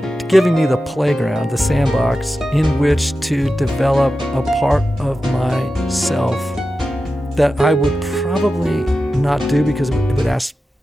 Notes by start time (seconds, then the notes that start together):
Already playing: A#2 A#4
0.03 G#3 C#4 F4
0.33 D#5
0.54 D#3 C#4 G4 C5 F5
1.07 C#4 G4 C5
1.33 A#4 G5
1.59 G#1 G#3 C4 G4 A#4, kick, closed hi-hat
1.85 C4 G4 A#4, cross-stick, closed hi-hat
2.11 A#4, closed hi-hat
2.37 D#5, kick, closed hi-hat
2.63 D#2 D#3 C4 G4 A#4, kick, cross-stick, closed hi-hat
2.89 D#2, closed hi-hat
3.15 closed hi-hat
3.41 G#1, kick, closed hi-hat
3.45 C#5
3.67 C#2 C#3 B3 D#4 F4, kick, cross-stick, closed hi-hat
3.93 B3 D#4 F4 C#5, closed hi-hat
4.19 B3 D#4 F4 C#5, cross-stick, closed hi-hat
4.45 F5 A#5, kick, closed hi-hat
4.70 G#1 G#2, kick, closed hi-hat
4.97 G#1, closed hi-hat
5.23 B3 D#4 F4, cross-stick, closed hi-hat
5.49 C#2 C#5, kick, closed hi-hat
5.75 F#2 F#3 A#3 C4 F4, kick, closed hi-hat
6.01 A#3 C4 F4, cross-stick, closed hi-hat
6.06 C#5
6.27 closed hi-hat
6.32 C#5
6.53 kick, closed hi-hat
6.57 F#5
6.79 C#2 C#3 A#3 C4 F4, kick, cross-stick, closed hi-hat
7.05 C#2, closed hi-hat
7.31 closed hi-hat
7.57 F#2 G#4, kick, closed hi-hat
7.83 F2 F3 C4 D#4 G#4, kick, cross-stick, closed hi-hat
8.10 G#4, closed hi-hat
8.35 C4 D#4 G#4, cross-stick, closed hi-hat
8.61 kick, closed hi-hat
8.65 F#4
8.86 D2 D3 A3 C4 F#4, kick, closed hi-hat
9.13 A1, closed hi-hat
9.40 A3 C4 F#4, cross-stick, closed hi-hat
9.65 A1, kick, closed hi-hat
9.91 G1 G3 D4 F#4 B4, kick, closed hi-hat
10.17 cross-stick, closed hi-hat